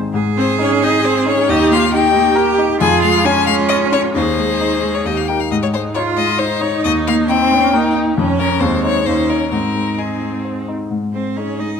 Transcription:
Already playing: grand piano G#1 G#2 C4 D#4 G#4
0.14 grand piano G#2, cello G#4
0.36 grand piano C4, viola C4, violin C5
0.59 viola C#4, grand piano D#4, violin C#5
0.81 grand piano C4, viola D#4, violin D#5
1.02 viola C4, grand piano G#4, violin C5
1.26 viola C#4, grand piano D#4, violin C#5
1.49 grand piano D#2, viola D#4, cello G4, violin D#5
1.70 grand piano A#3, viola F4, violin F5
1.92 cello D#4, grand piano D#4, viola G4, violin G5
2.14 grand piano A#3
2.35 cello G4, grand piano A#4
2.58 grand piano D#4
2.80 grand piano F2, cello F4, viola G#4, violin G#5
3.02 grand piano G#3, violin F5
3.24 cello C#4, grand piano C#4, viola F4, violin G#5
3.47 grand piano G#3, violin F5
3.69 grand piano C#5, violin D#5
3.92 grand piano C#4, violin C#5
4.15 grand piano D#2, cello D#4, viola G#4, violin C5
4.37 grand piano G#3
4.61 grand piano D#4
4.83 grand piano G#3
4.94 violin C#5
5.05 grand piano D#2, viola G4, violin D#5
5.17 violin F5
5.28 grand piano D#4 A#4, violin G5
5.40 violin F5
5.51 grand piano G#2, viola D#4, violin D#5
5.63 violin C#5
5.74 grand piano G#3, violin C5
5.95 grand piano D#4, cello F4, viola F4, violin C#5
6.17 grand piano G#3, violin D#5
6.39 cello D#4, viola D#4, violin C5, grand piano C5
6.61 grand piano D#4, violin C#5
6.84 grand piano D#2, viola D#4, violin D#5
7.07 grand piano A#3, violin F5
7.28 cello C4, viola C4, grand piano D#4, violin G5
7.52 grand piano A#3, viola C#4
7.72 cello A#3, viola D#4, grand piano A#4
7.95 grand piano D#4
8.16 grand piano F2, cello C#4, viola C#4
8.39 grand piano C#4 C#5, violin A#4
8.60 grand piano D#2, viola G#3, cello C4, violin C5
8.83 grand piano D#4 C5, violin C#5
9.04 grand piano D#2, viola C#4, cello D#4, violin C5
9.29 grand piano D#4 C#5, violin A#4
9.50 grand piano G#2, viola C4, cello D#4, violin A#4
9.74 grand piano G#3
9.98 viola C4, grand piano D#4, violin G#4
10.21 grand piano G#3
10.45 grand piano C5
10.68 grand piano D#4
10.91 grand piano G#2
11.13 grand piano G#3, cello C4, violin C5
11.37 cello C#4, grand piano D#4, viola G#4, violin C#5
11.59 grand piano G#3, cello D#4, violin D#5

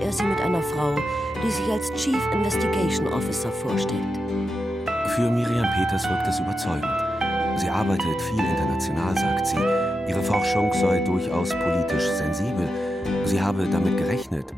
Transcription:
Already playing: steel-string acoustic guitar G3 C4 D4 G4
0.17 steel-string acoustic guitar D3 F#3 A3 D4 F#4, pedal steel guitar A4
0.36 steel-string acoustic guitar A3 D4 F#4
0.75 steel-string acoustic guitar A3 D4 F#4
0.96 steel-string acoustic guitar F#3 A3 D4 F#4, pedal steel guitar C5
1.34 steel-string acoustic guitar D3 F#3 A3 D4 F#4, pedal steel guitar B4
1.54 steel-string acoustic guitar A3 D4 F#4
1.93 steel-string acoustic guitar A3 D4 F#4
2.13 steel-string acoustic guitar F#3 A3 D4 F#4, pedal steel guitar A4
2.52 steel-string acoustic guitar G2 D3 G3 B3 D4 G4, pedal steel guitar A4
2.73 steel-string acoustic guitar G3 B3 D4 G4
3.11 steel-string acoustic guitar G3 B3 D4 G4
3.31 steel-string acoustic guitar G3 B3 D4 G4
3.68 steel-string acoustic guitar G2 D3 G3 B3 D4 G4
3.88 steel-string acoustic guitar G3 B3 D4 G4
4.28 steel-string acoustic guitar G3 B3 D4 G4
4.47 steel-string acoustic guitar G3 B3 D4 G4
4.86 steel-string acoustic guitar D3 F#3 A3 D4 E4, pedal steel guitar E5
5.05 steel-string acoustic guitar A3 D4 E4
5.45 steel-string acoustic guitar A3 D4 E4
5.64 steel-string acoustic guitar F#3 A3 D4 E4, pedal steel guitar G5
6.03 steel-string acoustic guitar D3 F#3 A3 D4 E4, pedal steel guitar F#5
6.24 steel-string acoustic guitar A3 D4 E4
6.62 steel-string acoustic guitar A3 D4 E4
6.82 steel-string acoustic guitar F#3 A3 D4 E4, pedal steel guitar E5
7.21 steel-string acoustic guitar E3 G3 C4 E4, pedal steel guitar G5
7.40 steel-string acoustic guitar G3 C4 E4
7.77 steel-string acoustic guitar G3 C4 E4
7.98 steel-string acoustic guitar E3 G3 C4 E4, pedal steel guitar B5
8.37 steel-string acoustic guitar E3 G3 C4 E4, pedal steel guitar A5
8.57 steel-string acoustic guitar G3 C4 E4
8.96 steel-string acoustic guitar G3 C4 E4
9.15 steel-string acoustic guitar E3 G3 C4 E4, pedal steel guitar G5
9.53 steel-string acoustic guitar E2 B2 E3 G3 B3 E4, pedal steel guitar E5
9.74 steel-string acoustic guitar E3 G3 B3 E4
10.14 steel-string acoustic guitar E3 G3 B3 E4
10.33 steel-string acoustic guitar E3 G3 B3 E4, pedal steel guitar F#5
10.72 steel-string acoustic guitar E2 B2 E3 G3 B3 E4
10.90 steel-string acoustic guitar E3 G3 B3 E4
11.30 steel-string acoustic guitar E3 G3 B3 E4
11.49 steel-string acoustic guitar E3 G3 B3 E4, pedal steel guitar E5
11.88 steel-string acoustic guitar G2 D3 G3 B3 D4 G4, pedal steel guitar D5
12.08 steel-string acoustic guitar G3 B3 D4 G4
12.47 steel-string acoustic guitar G3 B3 D4 G4
12.65 steel-string acoustic guitar G3 B3 D4 G4
13.05 steel-string acoustic guitar G2 D3 G3 B3 D4 G4
13.24 steel-string acoustic guitar G3 B3 D4 G4
13.63 steel-string acoustic guitar G3 B3 D4 G4
13.84 steel-string acoustic guitar G3 B3 D4 G4

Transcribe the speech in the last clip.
er sie mit einer Frau, die sich als Chief Investigation Officer vorstellt. Für Miriam Peters wirkt das überzeugend. Sie arbeitet viel international, sagt sie. Ihre Forschung sei durchaus politisch sensibel. Sie habe damit gerechnet,